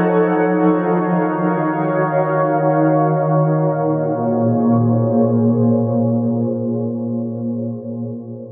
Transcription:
0.00 0.19 F3 medium
0.00 3.57 D#4 medium
0.00 0.19 A4 medium
0.00 0.19 C#5 medium
0.00 0.19 F#5 medium
0.23 3.57 D#3 medium
0.23 3.57 F#4 medium
0.23 3.57 C#5 medium
0.23 3.57 F5 medium
3.61 7.14 A#2 medium
3.61 7.14 A#3 medium
3.61 7.14 G#4 medium
3.61 7.14 C5 medium
3.61 7.14 C#5 medium

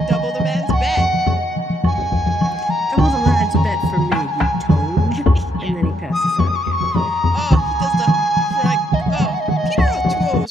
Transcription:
0.00 0.65 D#5 medium
0.10 taiko mid loud
0.10 taiko high medium
0.10 high woodblock soft
0.40 taiko mid loud
0.40 taiko high soft
0.55 taiko high medium
0.63 0.70 G#5 medium
0.69 0.75 G#5 loud
0.69 taiko loud
0.69 taiko high medium
0.69 high woodblock medium
0.74 1.55 F#5 loud
0.97 taiko low-mid loud
0.97 taiko high soft
0.97 high woodblock soft
1.13 taiko high medium
1.26 taiko low-mid loud
1.26 taiko high medium
1.26 high woodblock soft
1.56 taiko high soft
1.70 taiko high medium
1.84 2.72 G#5 loud
1.84 taiko low-mid medium
1.84 taiko high medium
1.84 high woodblock soft
1.98 taiko low-mid medium
2.12 taiko medium
2.12 taiko low-mid medium
2.12 taiko high medium
2.26 taiko low-mid medium
2.26 taiko high medium
2.41 taiko high medium
2.41 high woodblock soft
2.69 3.01 A#5 loud
2.69 taiko high medium
2.97 3.57 G#5 loud
2.97 taiko loud
2.97 taiko low-mid loud
2.97 taiko mid loud
2.97 taiko high medium
2.97 high woodblock medium
3.26 taiko low-mid loud
3.26 taiko mid loud
3.26 taiko high medium
3.26 high woodblock soft
3.40 taiko high medium
3.54 4.12 A#5 medium
3.54 taiko low-mid loud
3.54 taiko mid loud
3.54 taiko high medium
3.54 high woodblock soft
3.83 taiko low-mid medium
3.83 taiko mid medium
3.83 taiko high soft
3.97 taiko low-mid medium
3.97 taiko mid medium
3.97 taiko high medium
4.12 4.26 G#5 medium
4.12 taiko rim medium
4.12 taiko high medium
4.12 high woodblock soft
4.27 4.32 A#5 medium
4.31 4.66 G#5 medium
4.40 taiko rim medium
4.40 taiko medium
4.40 taiko high soft
4.54 taiko high medium
4.69 5.08 G#5 medium
4.69 taiko low-mid loud
4.69 taiko mid loud
4.69 taiko high medium
4.69 high woodblock soft
4.97 taiko low-mid medium
4.97 taiko mid loud
4.97 taiko high soft
5.12 taiko high soft
5.26 taiko loud
5.26 taiko low-mid loud
5.26 taiko high medium
5.26 high woodblock medium
5.54 taiko high medium
5.54 high woodblock soft
5.69 taiko high medium
5.82 taiko low-mid medium
5.82 taiko high medium
5.82 high woodblock soft
6.10 6.41 D#6 loud
6.10 taiko high medium
6.24 taiko high medium
6.39 6.49 C#6 medium
6.39 taiko low-mid loud
6.39 taiko high medium
6.39 high woodblock soft
6.48 6.57 D#6 medium
6.56 6.65 C#6 medium
6.63 6.73 D#6 medium
6.63 taiko high medium
6.67 taiko low-mid medium
6.72 6.98 C#6 medium
6.81 taiko low-mid medium
6.81 taiko high medium
6.95 7.53 A#5 medium
6.95 taiko low-mid loud
6.95 taiko high medium
6.95 high woodblock soft
7.24 taiko low-mid medium
7.24 taiko high medium
7.38 taiko high medium
7.51 7.58 A#5 medium
7.51 taiko loud
7.51 taiko mid loud
7.51 taiko high medium
7.51 high woodblock medium
7.57 8.95 G#5 loud
7.80 taiko high medium
7.80 high woodblock soft
7.94 taiko high medium
8.07 taiko mid loud
8.07 taiko high medium
8.07 high woodblock soft
8.37 taiko high medium
8.51 taiko high medium
8.64 taiko mid loud
8.64 taiko high medium
8.64 high woodblock medium
8.92 9.03 D#5 medium
8.92 taiko medium
8.92 taiko mid medium
8.92 taiko high medium
9.01 9.11 F#5 medium
9.06 9.18 D#5 medium
9.06 taiko mid medium
9.06 taiko high medium
9.16 9.27 F#5 medium
9.16 taiko mid medium
9.21 taiko high medium
9.21 high woodblock soft
9.26 9.34 D#5 medium
9.33 9.42 F#5 medium
9.40 9.50 D#5 medium
9.48 9.58 F#5 medium
9.48 taiko mid loud
9.48 taiko high soft
9.57 9.80 D#5 medium
9.64 taiko high medium
9.78 10.37 F#5 medium
9.78 taiko medium
9.78 taiko high medium
9.78 high woodblock medium
10.05 taiko low-mid loud
10.05 taiko high medium
10.05 high woodblock soft
10.20 taiko high medium
10.33 taiko low-mid loud
10.33 taiko high medium
10.33 high woodblock soft

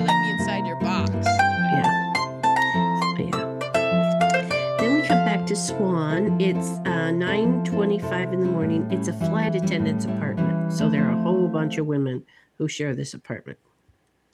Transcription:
0.00 0.35 D3 medium
0.00 0.34 F3 medium
0.00 0.35 A#3 medium
0.00 0.35 D4 medium
0.08 1.22 A#5 loud
0.38 0.94 C3 medium
0.38 0.66 G3 medium
0.38 0.66 A#3 medium
0.38 0.66 E4 medium
0.80 1.06 G3 medium
0.80 1.06 A#3 medium
0.80 1.06 E4 medium
0.97 1.53 G2 medium
1.13 1.37 G3 medium
1.13 1.37 A#3 medium
1.13 1.37 E4 medium
1.26 1.39 F5 medium
1.39 1.70 C4 medium
1.39 1.71 E4 medium
1.39 1.71 A4 medium
1.39 1.84 G5 loud
1.56 2.12 F3 medium
1.72 1.81 C4 medium
1.72 1.81 E4 medium
1.72 1.82 A4 medium
1.84 2.39 C4 medium
1.84 2.39 E4 soft
1.84 2.40 A4 medium
1.84 2.12 A5 medium
2.15 2.71 C3 medium
2.15 2.23 C6 loud
2.43 2.68 C4 medium
2.43 2.69 E4 medium
2.43 2.69 A4 medium
2.43 2.56 A5 medium
2.56 2.99 A#5 loud
2.73 3.30 F3 medium
2.73 3.12 C4 medium
2.73 3.12 E4 soft
2.73 3.12 A4 medium
3.02 3.10 C6 medium
3.32 3.88 C3 medium
3.32 3.60 C4 soft
3.32 3.60 E4 medium
3.32 3.60 A4 medium
3.32 3.41 E6 medium
3.61 3.66 D5 medium
3.74 4.00 C4 medium
3.74 4.00 E4 medium
3.74 4.00 A4 medium
3.74 4.21 E5 loud
3.91 4.47 F3 medium
4.19 4.58 C4 medium
4.19 4.58 E4 soft
4.19 4.58 A4 medium
4.19 4.34 F5 medium
4.34 4.39 C5 medium
4.50 5.06 C3 medium
4.50 4.78 D5 medium
4.78 5.04 C4 medium
4.78 5.04 E4 medium
4.78 5.04 A4 medium
4.78 5.06 E5 medium
5.09 5.65 F3 medium
5.09 5.47 C4 soft
5.09 5.47 A4 medium
5.09 5.93 F5 medium
5.68 6.24 C3 medium
5.68 5.95 C4 medium
5.68 5.95 E4 medium
5.68 5.96 A4 medium
6.09 6.50 C4 medium
6.09 6.50 E4 medium
6.09 6.50 A4 medium
6.27 6.82 F3 medium
6.54 6.72 C4 medium
6.54 6.73 E4 medium
6.54 6.73 A4 medium
6.85 7.41 C3 medium
6.85 7.13 C4 medium
6.85 7.13 E4 medium
6.85 7.13 A4 medium
7.26 7.67 C4 medium
7.26 7.67 E4 medium
7.26 7.68 A4 medium
7.44 8.00 F3 medium
7.71 7.90 C4 medium
7.71 7.90 E4 medium
7.71 7.90 A4 medium
8.02 8.58 C3 medium
8.02 8.30 C4 soft
8.02 8.30 E4 medium
8.02 8.30 A4 medium
8.44 8.85 G3 medium
8.44 8.85 C#4 medium
8.44 8.85 E4 medium
8.61 9.17 A2 medium
8.90 9.07 G3 medium
8.90 9.08 C#4 soft
8.90 9.08 E4 medium
9.20 9.76 E3 medium
9.20 9.48 G3 medium
9.20 9.48 C#4 medium
9.20 9.48 E4 medium
9.62 10.03 G3 medium
9.62 10.03 C#4 medium
9.62 10.03 E4 medium
9.79 10.35 A2 medium
10.07 10.32 G3 medium
10.07 10.33 C#4 soft
10.07 10.33 E4 medium
10.37 10.93 E3 medium
10.37 10.77 G3 medium
10.37 10.77 C#4 medium
10.37 10.77 E4 medium
10.79 10.95 A3 medium
10.79 10.96 C4 medium
10.79 10.97 E4 medium
10.96 11.76 F3 medium
10.96 11.76 A3 medium
10.96 11.76 C4 medium
10.96 11.76 E4 medium

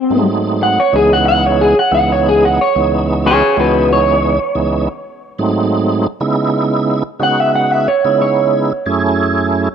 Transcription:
0.00 0.26 C4 medium
0.10 0.78 G#2 medium
0.10 0.78 F#3 medium
0.10 0.78 A3 medium
0.10 0.79 C4 medium
0.10 0.79 D#4 medium
0.63 0.78 F#5 medium
0.80 0.94 C#5 loud
0.92 1.75 C#2 medium
0.92 1.75 E3 medium
0.92 1.75 G#3 medium
0.92 1.75 B3 medium
0.92 1.75 D#4 medium
0.92 1.11 G#4 medium
1.13 1.27 F#5 medium
1.28 1.44 F#5 loud
1.46 1.60 C#5 medium
1.61 1.77 G#4 medium
1.79 1.93 F#5 medium
1.91 2.59 C#2 medium
1.91 2.59 E3 medium
1.91 2.60 G#3 medium
1.91 2.59 B3 medium
1.91 2.60 D#4 medium
1.91 2.10 F#5 loud
2.12 2.26 C#5 medium
2.29 2.43 G#4 loud
2.45 2.59 F#5 medium
2.61 2.92 C#5 loud
2.75 3.43 C#2 medium
2.75 3.43 E3 medium
2.75 3.43 G#3 medium
2.75 3.43 B3 medium
2.75 3.43 D#4 medium
3.26 3.58 G#4 medium
3.26 3.57 C#5 medium
3.57 4.39 C#2 medium
3.57 4.39 E3 medium
3.57 4.39 G#3 medium
3.57 4.39 B3 medium
3.57 4.40 D#4 medium
3.57 3.89 F#4 medium
3.57 3.91 B4 medium
3.93 4.88 C#5 loud
4.55 4.88 C#2 medium
4.55 4.89 E3 medium
4.55 4.89 G#3 medium
4.55 4.89 B3 medium
4.55 4.89 D#4 medium
5.38 6.07 G#2 loud
5.38 6.07 F#3 medium
5.38 6.07 A3 medium
5.38 6.07 C4 medium
5.38 6.07 D#4 loud
6.20 7.03 C#3 medium
6.20 7.03 G#3 medium
6.20 7.03 B3 medium
6.20 7.03 D#4 medium
6.20 7.03 E4 medium
7.19 7.88 C#3 medium
7.19 7.88 G#3 medium
7.19 7.88 B3 medium
7.19 7.88 D#4 medium
7.19 7.88 F#4 medium
7.19 7.40 F#5 medium
7.40 7.54 E5 medium
7.55 7.72 F#5 medium
7.72 7.87 E5 medium
7.88 8.20 C#5 medium
8.04 8.72 C#3 medium
8.04 8.72 G#3 medium
8.04 8.72 B3 medium
8.04 8.72 D#4 medium
8.04 8.73 E4 medium
8.22 8.53 C#5 medium
8.86 9.69 F#2 medium
8.86 9.68 A3 medium
8.86 9.69 C#4 medium
8.86 9.69 E4 medium
8.86 9.69 G#4 loud

